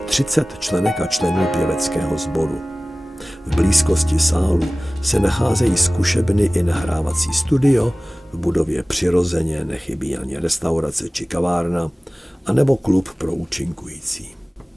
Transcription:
0.00 1.33 G#3 medium
0.00 1.34 D#4 medium
0.00 1.35 F#4 medium
0.00 1.36 A#4 medium
0.00 1.37 C5 medium
0.68 0.84 D#5 medium
0.86 1.19 F#5 medium
1.21 1.55 G#5 medium
1.35 3.47 C#3 medium
1.35 3.48 C#4 medium
1.35 3.49 F4 medium
1.40 3.50 C5 medium
1.40 3.50 D#5 medium
3.50 4.56 D#2 loud
3.50 5.62 D#3 medium
3.50 5.63 C#4 medium
3.50 5.64 F4 medium
3.50 kick loud
3.50 closed hi-hat medium
3.56 5.65 F#4 medium
3.56 5.65 D#5 medium
3.89 closed hi-hat medium
4.24 closed hi-hat medium
4.61 5.28 C#2 medium
4.61 snare loud
4.61 closed hi-hat medium
4.96 closed hi-hat soft
5.13 5.30 G#5 medium
5.31 5.64 F#2 medium
5.31 5.48 A#5 medium
5.31 kick medium
5.31 closed hi-hat soft
5.49 5.83 F#5 medium
5.63 6.77 F2 loud
5.63 7.76 F3 medium
5.63 7.76 C4 medium
5.63 7.77 F#4 medium
5.63 kick loud
5.63 closed hi-hat medium
5.69 7.78 A4 medium
5.69 7.79 D#5 medium
6.03 closed hi-hat medium
6.38 kick medium
6.38 closed hi-hat medium
6.75 7.42 D#2 medium
6.75 snare loud
6.75 closed hi-hat medium
7.10 7.27 C6 medium
7.10 closed hi-hat medium
7.28 7.62 A5 medium
7.45 7.78 A1 medium
7.45 kick loud
7.45 closed hi-hat medium
7.64 7.98 F#5 medium
7.79 8.85 G#1 loud
7.79 9.91 G#3 medium
7.79 9.92 D#4 medium
7.79 9.92 F#4 medium
7.79 kick loud
7.79 closed hi-hat medium
7.84 9.93 A#4 medium
7.84 7.90 B4 medium
7.93 9.27 C5 medium
8.17 closed hi-hat medium
8.52 closed hi-hat medium
8.89 9.62 F#1 loud
8.89 snare loud
8.89 closed hi-hat medium
9.24 closed hi-hat medium
9.42 9.59 C5 medium
9.60 9.92 D2 loud
9.60 9.77 D#5 medium
9.60 kick medium
9.60 closed hi-hat soft
9.79 9.98 C5 medium
9.94 10.99 C#2 loud
9.94 12.05 F3 medium
9.94 12.06 C#4 medium
9.94 12.07 F4 medium
9.94 kick loud
9.94 closed hi-hat medium
9.99 12.08 C5 medium
9.99 12.09 D#5 medium
10.31 closed hi-hat soft
10.66 kick medium
10.66 closed hi-hat medium
11.03 11.77 C2 medium
11.40 11.56 C6 medium
11.57 11.91 A#5 medium
11.75 12.07 D2 loud
11.75 snare loud
11.94 12.27 G#5 medium
11.94 snare loud

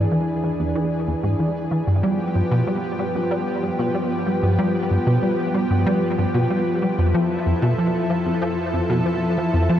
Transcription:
0.00 1.84 E2 medium
0.00 1.83 E3 medium
0.00 1.84 D4 medium
0.00 1.83 G#4 medium
0.00 9.79 B4 medium
0.12 0.23 E3 medium
0.44 0.55 E3 medium
0.60 0.75 E2 medium
0.75 0.91 E3 loud
1.07 1.14 E2 medium
1.23 1.35 G#2 medium
1.39 1.51 E3 medium
1.71 1.83 E3 medium
1.87 2.02 G2 medium
1.87 6.95 G2 medium
1.87 9.79 F3 medium
1.87 6.94 B3 medium
1.87 6.94 G4 medium
2.03 2.18 G3 medium
2.35 2.42 G2 medium
2.51 2.63 B2 loud
2.67 2.79 G3 medium
2.99 3.10 G3 medium
3.15 3.30 G2 medium
3.31 3.46 G3 loud
3.63 3.70 G2 medium
3.79 3.90 B2 medium
3.95 4.06 G3 medium
4.26 4.38 G3 medium
4.43 4.58 G2 medium
4.59 4.74 G3 medium
4.91 4.97 G2 medium
5.07 5.18 B2 loud
5.23 5.34 G3 medium
5.54 5.66 G3 medium
5.70 5.85 G2 medium
5.86 6.01 G3 loud
6.18 6.25 G2 medium
6.34 6.46 B2 medium
6.50 6.62 G3 medium
6.82 6.94 G3 medium
6.98 9.79 F2 medium
6.98 7.13 F2 medium
6.98 9.79 E4 medium
6.98 9.79 A4 medium
7.14 7.29 F3 loud
7.46 7.53 F2 medium
7.62 7.73 B2 loud
7.78 7.89 F3 medium
8.10 8.21 F3 medium
8.26 8.41 F2 medium
8.42 8.57 F3 loud
8.73 8.80 F2 medium
8.89 9.01 B2 loud
9.06 9.17 F3 medium
9.38 9.49 F3 medium
9.53 9.69 F2 medium
9.69 9.79 F3 medium

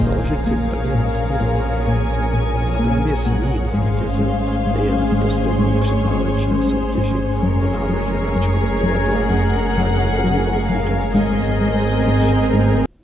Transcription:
0.00 3.68 A#1 soft
0.00 3.71 A#1 medium
0.00 0.28 A#2 medium
0.00 3.68 A#2 soft
0.00 3.68 F3 soft
0.00 3.67 C#4 soft
0.00 3.68 G#4 soft
0.00 3.68 A#4 soft
0.00 3.68 C#5 soft
0.00 1.86 F5 soft
0.00 impact soft
0.46 0.75 A#3 soft
0.94 1.22 A#2 soft
1.40 1.68 A#2 soft
1.40 4.15 C6 soft
1.85 2.15 A#2 medium
1.85 3.25 G#5 soft
2.33 2.61 A#2 soft
2.79 3.07 A#3 soft
3.25 3.54 A#2 soft
3.25 3.72 F#5 soft
3.70 7.43 G#1 medium
3.70 7.42 G#1 soft
3.70 7.42 G#2 soft
3.70 4.01 G#2 medium
3.70 7.38 G#3 soft
3.70 7.38 C#4 soft
3.70 7.38 G#4 soft
3.70 7.38 C5 soft
3.70 5.57 F5 soft
3.70 7.42 C6 soft
4.19 4.47 G#3 soft
4.66 4.94 G#2 soft
5.12 5.39 G#2 soft
5.56 5.86 G#2 medium
5.56 6.47 C#5 soft
6.05 6.32 G#2 soft
6.48 6.78 G#3 soft
6.48 7.42 C5 soft
6.97 7.25 G#2 soft
7.41 11.15 F#1 medium
7.41 11.10 F#1 soft
7.41 11.10 F#2 soft
7.41 7.70 F#2 medium
7.41 11.10 G#3 soft
7.41 11.10 C#4 soft
7.41 11.10 G#4 soft
7.41 11.13 A#4 soft
7.41 11.10 A#4 soft
7.41 11.10 C#5 soft
7.41 9.26 C#5 soft
7.41 12.86 G#6 soft
7.41 12.86 C7 soft
7.89 8.17 F#3 soft
8.36 8.64 F#2 soft
8.83 9.11 F#2 soft
8.83 11.57 G#5 soft
8.83 11.57 G#6 soft
9.29 9.58 F#2 medium
9.29 10.68 F#5 medium
9.77 10.05 F#2 soft
10.24 10.51 F#3 soft
10.67 10.97 F#2 soft
10.67 11.14 F5 soft
11.13 12.86 G#1 soft
11.13 12.86 G#1 medium
11.13 12.86 G#2 soft
11.13 11.42 G#2 medium
11.13 12.86 G#3 soft
11.13 12.86 C4 soft
11.13 12.86 G#4 soft
11.13 12.86 A#4 soft
11.13 12.86 C5 soft
11.13 12.86 D#5 medium
11.61 11.88 G#3 soft
12.07 12.34 G#2 soft
12.54 12.81 G#2 soft

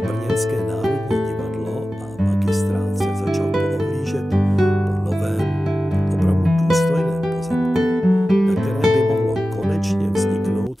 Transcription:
0.02 2.14 A2 medium
0.02 1.10 A3 soft
0.02 1.37 C4 soft
0.02 0.57 E4 soft
0.02 0.29 A4 soft
0.30 0.83 A4 loud
0.58 1.65 E4 soft
0.84 1.10 G4 medium
1.10 2.22 A3 medium
1.10 1.91 A4 medium
1.39 2.16 C4 soft
1.66 2.16 E4 soft
1.92 2.22 A4 soft
2.19 4.30 G2 medium
2.48 3.00 A4 medium
2.72 3.27 B3 soft
3.00 3.53 G4 medium
3.25 5.37 D3 medium
3.25 4.06 E4 medium
3.54 3.79 B4 loud
3.80 4.31 A4 medium
4.06 4.58 B3 soft
4.31 5.91 G2 medium
4.31 5.11 G4 medium
4.58 5.11 F#4 loud
5.12 5.65 E4 medium
5.39 6.44 D3 medium
5.39 6.18 G4 medium
5.66 5.90 E4 medium
5.91 6.18 G2 medium
5.91 6.44 E4 medium
6.18 6.45 F#2 medium
6.45 8.53 E3 medium
6.70 7.75 B4 loud
6.97 7.22 G4 soft
7.23 8.03 G4 medium
7.50 8.02 B3 medium
7.76 8.56 A4 loud
8.03 8.29 F#3 medium
8.29 8.56 G3 medium
8.29 8.56 G4 medium
8.56 9.59 A2 medium
8.56 9.59 A3 soft
8.56 9.60 C4 soft
8.56 9.08 E4 soft
8.56 8.82 A4 soft
8.84 9.35 A4 loud
9.09 9.59 E4 soft
9.36 9.62 G4 medium
9.62 10.67 G2 medium
9.62 10.15 G4 medium
9.89 10.43 G3 soft
10.15 10.67 B3 soft
10.15 10.67 A4 medium
10.44 10.67 G3 soft

